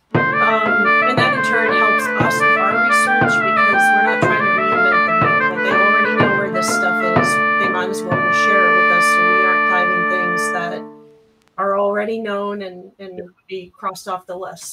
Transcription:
0.14 hurdy-gurdy D3 A3, shawm C5, frame drum
0.32 shawm D5, frame drum
0.49 shawm E5, frame drum
0.66 shawm F5, frame drum
0.84 shawm D5
1.01 shawm E5, frame drum
1.17 shawm D5, frame drum
1.35 shawm C5, frame drum
1.52 shawm B4, frame drum
1.68 shawm D5, frame drum
1.99 shawm C5
2.03 shawm B4, frame drum
2.20 shawm C5, frame drum
2.37 shawm D5, frame drum
2.54 shawm E5, frame drum
2.71 shawm F5, frame drum
2.89 shawm D5
3.05 shawm G5, frame drum
3.21 shawm F5, frame drum
3.41 shawm E5
3.55 shawm D5, frame drum
3.72 shawm G5, frame drum
4.07 shawm B4
4.22 hurdy-gurdy D3 A3, shawm C5, frame drum
4.39 shawm D5, frame drum
4.56 shawm E5, frame drum
4.72 shawm F5, frame drum
4.92 shawm D5
5.05 shawm E5, frame drum
5.21 shawm D5, frame drum
5.38 shawm C5, frame drum
5.55 shawm B4, frame drum
5.71 shawm D5, frame drum
6.04 shawm B4, frame drum
6.16 shawm D5, frame drum
6.22 shawm C5
6.36 frame drum
6.52 shawm E5, frame drum
6.68 shawm F5, frame drum
7.01 shawm E5
7.16 shawm D5, frame drum
7.63 frame drum
7.80 frame drum
8.10 hurdy-gurdy D3 A3, shawm D5, frame drum

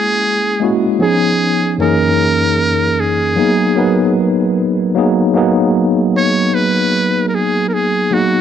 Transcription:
Already playing: tine electric piano G#3 A#3 C#4 E4 G#4, muted trumpet G#4
0.60 tine electric piano G#3 A#3 C#4 E4 F#4
0.99 tine electric piano F3 B3 C#4 D#4 G#4, muted trumpet G#4
1.78 tine electric piano F#2 E3 A#3 C#4 D#4 G#4, muted trumpet A#4
3.00 muted trumpet G#4
3.36 tine electric piano F#3 A#3 B3 D#4 G#4
3.76 tine electric piano F#3 B3 D#4 A#4 B4
4.95 tine electric piano F#3 A#3 B3 D#4 G#4
5.34 tine electric piano F#3 A#3 B3 D#4 G#4
6.17 muted trumpet C#5
6.54 muted trumpet B4
7.29 muted trumpet A#4
7.35 muted trumpet G#4
7.69 muted trumpet A#4
7.74 muted trumpet G#4
8.11 tine electric piano F#3 A#3 B3 D#4 G#4, muted trumpet F#4

